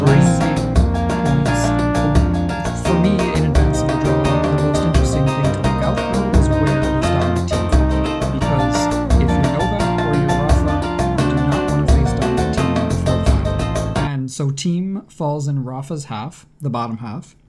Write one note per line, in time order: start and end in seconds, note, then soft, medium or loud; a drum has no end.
0.06 0.37 A#1 medium
0.06 0.73 A#2 medium
0.06 0.27 F3 medium
0.06 0.28 G#3 medium
0.06 0.73 C4 medium
0.06 0.23 D4 medium
0.06 0.28 D4 medium
0.06 0.24 A#4 medium
0.06 0.24 F5 medium
0.06 0.23 G#5 medium
0.06 pandeiro medium
0.06 tamborim medium
0.06 shaker medium
0.06 surdo medium
0.25 0.40 A#4 soft
0.25 0.40 F5 soft
0.25 0.41 G#5 soft
0.25 pandeiro soft
0.25 shaker soft
0.40 1.05 F3 medium
0.40 1.05 G#3 medium
0.40 0.55 D4 medium
0.40 1.06 D4 medium
0.40 0.55 A#4 medium
0.40 0.55 F5 medium
0.40 0.56 G#5 medium
0.40 pandeiro medium
0.40 tamborim medium
0.40 shaker medium
0.40 surdo soft
0.56 0.73 A#1 medium
0.56 muted cavaquinho stroke soft
0.56 pandeiro medium
0.56 shaker medium
0.76 1.43 F2 medium
0.76 1.07 F2 medium
0.76 1.48 A#3 loud
0.76 pandeiro medium
0.76 tamborim medium
0.76 shaker medium
0.76 surdo loud
0.94 1.09 A#4 soft
0.94 1.09 F5 soft
0.94 1.10 G#5 medium
0.94 pandeiro soft
0.94 shaker soft
1.09 1.40 F3 medium
1.09 1.40 G#3 medium
1.09 1.26 D4 soft
1.09 1.41 D4 medium
1.09 1.26 A#4 medium
1.09 1.25 F5 medium
1.09 1.25 G#5 medium
1.09 pandeiro medium
1.09 tamborim medium
1.09 shaker medium
1.26 1.42 A#1 medium
1.26 1.44 A#4 soft
1.26 1.44 F5 medium
1.26 1.43 G#5 medium
1.26 pandeiro medium
1.26 shaker medium
1.26 surdo soft
1.46 1.90 A#1 medium
1.46 2.12 A#2 medium
1.46 1.58 F3 medium
1.46 1.58 G#3 medium
1.46 1.62 D4 medium
1.46 2.51 D4 loud
1.46 1.59 D4 medium
1.46 1.63 A#4 medium
1.46 1.63 F5 medium
1.46 1.63 G#5 medium
1.46 pandeiro medium
1.46 tamborim medium
1.46 shaker medium
1.46 surdo medium
1.64 2.10 F3 medium
1.64 2.10 G#3 medium
1.64 2.11 D4 medium
1.64 1.78 A#4 soft
1.64 1.79 F5 soft
1.64 1.79 G#5 medium
1.64 pandeiro soft
1.64 tamborim medium
1.64 shaker soft
1.79 muted cavaquinho stroke soft
1.79 pandeiro medium
1.95 2.12 A#1 medium
1.95 2.31 A#4 medium
1.95 2.30 F5 medium
1.95 2.30 G#5 medium
1.95 pandeiro medium
1.95 shaker medium
1.95 surdo soft
2.15 2.81 F2 medium
2.15 2.45 F2 medium
2.15 2.60 F3 medium
2.15 2.60 G#3 medium
2.15 2.60 D4 medium
2.15 pandeiro medium
2.15 tamborim medium
2.15 shaker medium
2.15 surdo loud
2.33 2.48 A#4 soft
2.33 2.49 F5 soft
2.33 2.49 G#5 medium
2.33 pandeiro soft
2.33 shaker soft
2.49 2.66 D4 medium
2.49 2.66 A#4 medium
2.49 2.65 F5 medium
2.49 2.64 G#5 medium
2.49 pandeiro medium
2.65 2.81 A#1 medium
2.65 2.83 A#4 soft
2.65 2.83 F5 soft
2.65 2.83 G#5 soft
2.65 pandeiro medium
2.65 tamborim medium
2.65 shaker medium
2.65 surdo soft
2.85 3.15 D#2 medium
2.85 3.52 D#3 medium
2.85 2.96 A#3 medium
2.85 3.56 A#3 medium
2.85 2.96 C4 medium
2.85 3.01 D#4 medium
2.85 3.01 G4 medium
2.85 2.97 G4 medium
2.85 3.02 C5 medium
2.85 3.02 D#5 medium
2.85 pandeiro medium
2.85 tamborim medium
2.85 shaker medium
2.85 surdo medium
3.03 3.50 A#3 medium
3.03 3.50 C4 medium
3.03 3.19 G4 soft
3.03 3.51 G4 medium
3.03 3.19 C5 soft
3.03 3.19 D#5 soft
3.03 pandeiro soft
3.03 shaker soft
3.19 3.33 D#4 medium
3.19 3.33 G4 medium
3.19 3.34 C5 medium
3.19 3.34 D#5 medium
3.19 pandeiro medium
3.19 tamborim medium
3.19 shaker medium
3.19 surdo soft
3.34 3.50 D#2 medium
3.34 muted cavaquinho stroke soft
3.34 pandeiro medium
3.34 shaker medium
3.55 3.84 A#1 medium
3.55 4.21 A#2 medium
3.55 4.01 A#3 medium
3.55 4.02 C4 medium
3.55 4.27 D#4 loud
3.55 4.02 G4 medium
3.55 pandeiro medium
3.55 tamborim medium
3.55 shaker medium
3.55 surdo loud
3.73 3.88 G4 soft
3.73 3.88 C5 soft
3.73 3.89 D#5 soft
3.73 pandeiro soft
3.73 shaker soft
3.88 4.05 D#4 soft
3.88 4.04 G4 soft
3.88 4.04 C5 medium
3.88 4.02 D#5 medium
3.88 pandeiro medium
3.88 tamborim medium
4.04 4.20 D#2 medium
4.04 4.35 A#3 medium
4.04 4.35 C4 medium
4.04 4.22 G4 medium
4.04 4.35 G4 medium
4.04 4.22 C5 medium
4.04 4.21 D#5 medium
4.04 pandeiro medium
4.04 shaker medium
4.04 surdo soft
4.24 4.69 D#2 medium
4.24 4.91 D#3 medium
4.24 4.96 D4 loud
4.24 4.40 D#4 medium
4.24 4.40 G4 medium
4.24 4.41 C5 medium
4.24 4.41 D#5 medium
4.24 pandeiro medium
4.24 tamborim medium
4.24 shaker medium
4.24 surdo medium
4.42 4.89 A#3 medium
4.42 4.89 C4 medium
4.42 4.57 G4 soft
4.42 4.89 G4 medium
4.42 4.57 C5 soft
4.42 4.57 D#5 soft
4.42 pandeiro soft
4.42 tamborim medium
4.42 shaker soft
4.58 muted cavaquinho stroke soft
4.58 pandeiro medium
4.74 4.90 D#2 medium
4.74 5.09 G4 medium
4.74 5.09 C5 medium
4.74 5.08 D#5 medium
4.74 pandeiro medium
4.74 shaker medium
4.74 surdo soft
4.94 5.23 A#1 medium
4.94 5.60 A#2 medium
4.94 5.26 A#3 medium
4.94 5.26 C4 medium
4.94 5.46 C4 medium
4.94 5.27 G4 medium
4.94 pandeiro medium
4.94 tamborim medium
4.94 shaker medium
4.94 surdo loud
5.13 5.26 G4 soft
5.13 5.26 C5 soft
5.13 5.27 D#5 soft
5.13 pandeiro soft
5.13 shaker soft
5.26 5.43 D#4 medium
5.26 5.43 G4 medium
5.26 5.43 C5 medium
5.26 5.42 D#5 medium
5.26 pandeiro medium
5.26 shaker medium
5.26 surdo soft
5.43 5.59 G2 medium
5.43 5.74 G3 medium
5.43 5.74 A#3 medium
5.43 5.74 D#4 medium
5.43 5.61 G4 soft
5.43 5.61 C5 soft
5.43 5.60 D#5 soft
5.43 pandeiro medium
5.43 tamborim medium
5.43 shaker medium
5.43 surdo soft
5.64 5.93 C2 medium
5.64 6.30 C3 medium
5.64 6.35 A#3 loud
5.64 5.79 D#4 medium
5.64 5.80 A#4 medium
5.64 5.80 C5 medium
5.64 5.80 D#5 medium
5.64 pandeiro medium
5.64 tamborim medium
5.64 shaker medium
5.64 surdo medium
5.81 5.96 A#4 soft
5.81 5.97 C5 soft
5.81 5.97 D#5 medium
5.81 pandeiro soft
5.81 shaker soft
5.96 6.11 D#4 medium
5.96 6.12 A#4 medium
5.96 6.12 C5 medium
5.96 6.12 D#5 medium
5.96 pandeiro medium
5.96 tamborim medium
5.96 surdo soft
6.13 6.28 C2 medium
6.13 6.61 G3 medium
6.13 6.61 A#3 medium
6.13 6.61 D#4 medium
6.13 muted cavaquinho stroke soft
6.13 pandeiro medium
6.13 shaker medium
6.32 6.98 G2 medium
6.32 6.62 G2 medium
6.32 7.04 D#4 loud
6.32 pandeiro medium
6.32 tamborim medium
6.32 shaker medium
6.32 surdo loud
6.51 6.65 A#4 soft
6.51 6.65 C5 medium
6.51 6.66 D#5 medium
6.51 pandeiro soft
6.51 shaker soft
6.66 6.88 G3 medium
6.66 6.88 A#3 soft
6.66 6.82 D#4 soft
6.66 6.88 D#4 medium
6.66 6.82 A#4 medium
6.66 6.82 C5 medium
6.66 6.80 D#5 medium
6.66 pandeiro medium
6.66 tamborim medium
6.66 shaker medium
6.82 6.98 C2 medium
6.82 7.00 A#4 medium
6.82 7.00 C5 medium
6.82 6.99 D#5 medium
6.82 pandeiro medium
6.82 shaker medium
6.82 surdo soft
7.01 7.46 F2 medium
7.01 7.68 F2 medium
7.01 7.35 D#3 medium
7.01 7.35 A3 medium
7.01 7.35 C4 medium
7.01 7.18 F4 medium
7.01 7.45 F4 loud
7.01 7.18 A4 medium
7.01 7.18 C5 medium
7.01 7.18 D#5 medium
7.01 pandeiro medium
7.01 tamborim medium
7.01 shaker medium
7.01 surdo medium
7.19 7.34 A4 soft
7.19 7.34 C5 soft
7.19 7.35 D#5 medium
7.19 pandeiro soft
7.19 tamborim medium
7.19 shaker soft
7.35 muted cavaquinho stroke soft
7.35 pandeiro medium
7.35 shaker medium
7.51 7.67 F2 medium
7.51 7.82 D#3 medium
7.51 7.82 A3 medium
7.51 7.82 C4 medium
7.51 7.87 A4 medium
7.51 7.86 C5 medium
7.51 7.86 D#5 medium
7.51 pandeiro medium
7.51 shaker medium
7.51 surdo soft
7.71 8.01 C2 loud
7.71 8.38 C3 medium
7.71 8.20 D#4 loud
7.71 pandeiro medium
7.71 tamborim medium
7.71 shaker medium
7.71 surdo loud
7.89 8.37 D#3 medium
7.89 8.37 A3 medium
7.89 8.37 C4 medium
7.89 8.03 A4 soft
7.89 8.04 C5 soft
7.89 8.04 D#5 medium
7.89 pandeiro soft
7.89 shaker soft
8.04 8.21 F4 medium
8.04 8.20 A4 medium
8.04 8.20 C5 medium
8.04 8.19 D#5 medium
8.04 pandeiro medium
8.20 8.37 C2 medium
8.20 8.39 A4 soft
8.20 8.38 C5 soft
8.20 8.38 D#5 soft
8.20 pandeiro medium
8.20 tamborim medium
8.20 shaker medium
8.20 surdo soft
8.41 8.71 A#1 loud
8.41 9.07 A#2 medium
8.41 8.61 F3 medium
8.41 8.62 A3 medium
8.41 8.61 D4 medium
8.41 9.12 D4 loud
8.41 8.57 A#4 medium
8.41 8.57 D5 medium
8.41 8.57 F5 medium
8.41 8.57 A5 medium
8.41 pandeiro medium
8.41 tamborim medium
8.41 shaker medium
8.41 surdo medium
8.59 8.73 D5 soft
8.59 8.74 F5 medium
8.59 8.74 A5 medium
8.59 pandeiro soft
8.59 shaker soft
8.74 9.21 F3 medium
8.74 9.22 A3 soft
8.74 9.22 D4 medium
8.74 8.89 A#4 medium
8.74 8.89 D5 medium
8.74 8.89 F5 medium
8.74 8.90 A5 medium
8.74 pandeiro medium
8.74 tamborim medium
8.74 surdo soft
8.90 9.07 A#1 medium
8.90 muted cavaquinho stroke soft
8.90 pandeiro medium
8.90 shaker medium
9.09 9.76 F2 medium
9.09 9.40 F2 medium
9.09 9.43 A#3 loud
9.09 pandeiro medium
9.09 tamborim medium
9.09 shaker medium
9.09 surdo loud
9.28 9.74 F3 medium
9.28 9.75 A3 medium
9.28 9.75 D4 medium
9.28 9.43 D5 soft
9.28 9.44 F5 medium
9.28 9.44 A5 medium
9.28 pandeiro soft
9.28 shaker soft
9.43 9.59 D4 medium
9.43 9.60 A#4 soft
9.43 9.59 D5 medium
9.43 9.59 F5 medium
9.43 9.58 A5 medium
9.43 pandeiro medium
9.43 tamborim medium
9.43 shaker medium
9.59 9.76 A#1 medium
9.59 9.77 D5 medium
9.59 9.77 F5 medium
9.59 9.77 A5 medium
9.59 pandeiro medium
9.59 shaker medium
9.59 surdo soft
9.79 10.24 A#1 medium
9.79 10.46 A#2 medium
9.79 10.00 F3 medium
9.79 10.00 A3 medium
9.79 10.00 D4 medium
9.79 10.51 F4 loud
9.79 9.95 A#4 medium
9.79 9.95 D5 medium
9.79 9.96 F5 medium
9.79 9.96 A5 medium
9.79 pandeiro medium
9.79 tamborim medium
9.79 shaker medium
9.79 surdo medium
9.98 10.12 D5 soft
9.98 10.13 F5 soft
9.98 10.13 A5 medium
9.98 pandeiro soft
9.98 tamborim medium
9.98 shaker soft
10.13 10.60 F3 medium
10.13 10.60 A3 medium
10.13 10.61 D4 medium
10.13 muted cavaquinho stroke soft
10.13 pandeiro medium
10.28 10.45 A#1 medium
10.28 10.64 D5 medium
10.28 10.64 F5 medium
10.28 10.63 A5 medium
10.28 pandeiro medium
10.28 shaker medium
10.28 surdo soft
10.49 10.79 F2 medium
10.49 11.15 F2 medium
10.49 10.83 D4 medium
10.49 pandeiro medium
10.49 tamborim medium
10.49 shaker medium
10.49 surdo medium
10.67 11.14 F3 medium
10.67 11.14 A3 medium
10.67 11.14 D4 medium
10.67 10.82 D5 soft
10.67 10.82 F5 soft
10.67 10.83 A5 soft
10.67 pandeiro soft
10.67 shaker soft
10.81 11.21 F4 loud
10.81 10.99 A#4 medium
10.81 10.99 D5 medium
10.81 10.98 F5 medium
10.81 10.97 A5 medium
10.81 pandeiro medium
10.98 11.15 C2 medium
10.98 11.17 D5 soft
10.98 11.16 F5 soft
10.98 11.16 A5 soft
10.98 pandeiro medium
10.98 tamborim medium
10.98 shaker medium
10.98 surdo soft
11.18 11.48 D2 medium
11.18 11.85 D3 medium
11.18 11.39 A3 medium
11.18 11.39 C4 medium
11.18 11.34 D4 medium
11.18 11.89 D4 loud
11.18 11.39 F#4 medium
11.18 11.35 C5 medium
11.18 11.35 D5 medium
11.18 11.35 F#5 medium
11.18 pandeiro medium
11.18 tamborim medium
11.18 shaker medium
11.18 surdo medium
11.37 11.51 C5 soft
11.37 11.52 D5 medium
11.37 11.52 F#5 soft
11.37 pandeiro soft
11.37 shaker soft
11.52 12.17 A3 medium
11.52 12.17 C4 medium
11.52 11.67 D4 medium
11.52 12.17 F#4 medium
11.52 11.67 C5 medium
11.52 11.68 D5 medium
11.52 11.68 F#5 medium
11.52 pandeiro medium
11.52 tamborim medium
11.52 shaker medium
11.52 surdo soft
11.68 11.84 D2 medium
11.68 muted cavaquinho stroke soft
11.68 pandeiro medium
11.68 shaker medium
11.88 12.18 A1 medium
11.88 12.23 A#3 medium
11.88 pandeiro medium
11.88 tamborim medium
11.88 shaker medium
11.88 surdo loud
12.05 12.21 C5 soft
12.05 12.22 D5 soft
12.05 12.21 F#5 soft
12.05 pandeiro soft
12.05 shaker soft
12.21 13.61 A3 medium
12.21 12.52 A3 medium
12.21 12.52 C4 medium
12.21 12.38 D4 medium
12.21 12.52 F#4 medium
12.21 12.38 C5 medium
12.21 12.37 D5 soft
12.21 12.37 F#5 medium
12.21 pandeiro medium
12.21 tamborim medium
12.21 shaker medium
12.37 12.53 D#2 medium
12.37 12.55 C5 soft
12.37 12.55 D5 medium
12.37 12.55 F#5 medium
12.37 pandeiro medium
12.37 shaker medium
12.37 surdo soft
12.57 12.87 F2 medium
12.57 13.23 F2 medium
12.57 12.69 D#3 soft
12.57 12.69 A3 soft
12.57 12.69 C4 medium
12.57 12.73 F4 medium
12.57 12.73 A4 medium
12.57 12.74 C5 medium
12.57 12.74 D#5 medium
12.57 pandeiro medium
12.57 tamborim medium
12.57 shaker medium
12.57 surdo medium
12.75 13.21 D#3 medium
12.75 13.21 A3 medium
12.75 13.21 C4 medium
12.75 12.91 A4 soft
12.75 12.91 C5 soft
12.75 12.91 D#5 medium
12.75 pandeiro soft
12.75 tamborim medium
12.75 shaker soft
12.90 13.23 F1 medium
12.90 muted cavaquinho stroke soft
12.90 pandeiro medium
12.90 shaker medium
13.06 13.42 A4 medium
13.06 13.42 C5 medium
13.06 13.41 D#5 medium
13.06 pandeiro medium
13.06 shaker medium
13.06 surdo soft
13.26 13.58 G1 medium
13.26 13.92 C3 medium
13.26 13.90 D#3 medium
13.26 13.90 A3 medium
13.26 13.90 C4 medium
13.26 pandeiro medium
13.26 tamborim medium
13.26 shaker medium
13.26 surdo loud
13.45 13.59 A4 soft
13.45 13.59 C5 soft
13.45 13.60 D#5 soft
13.45 pandeiro soft
13.45 shaker soft
13.59 13.92 A1 medium
13.59 13.76 F4 medium
13.59 13.76 A4 medium
13.59 13.75 C5 medium
13.59 13.74 D#5 medium
13.59 pandeiro medium
13.59 shaker medium
13.59 surdo soft
13.75 13.94 A4 soft
13.75 13.93 C5 soft
13.75 13.93 D#5 soft
13.75 pandeiro medium
13.75 tamborim medium
13.75 shaker medium
13.75 surdo soft
13.95 14.07 A#1 medium
13.95 14.07 A#2 medium
13.95 14.07 F3 medium
13.95 14.07 A3 medium
13.95 14.07 D4 medium
13.95 14.07 A#4 soft
13.95 14.07 D5 medium
13.95 14.07 F5 medium
13.95 14.07 A5 soft
13.95 pandeiro medium
13.95 tamborim medium
13.95 shaker medium
13.95 surdo soft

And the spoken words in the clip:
grinding points. Oh, for me, in advance of the draw, the most interesting thing to look out for was where does Dominic Thiem fall? Because if you're Novak or you're Rafa, you do not want to face Dominic Thiem before the final. And so Thiem falls in Rafa's half, the bottom half.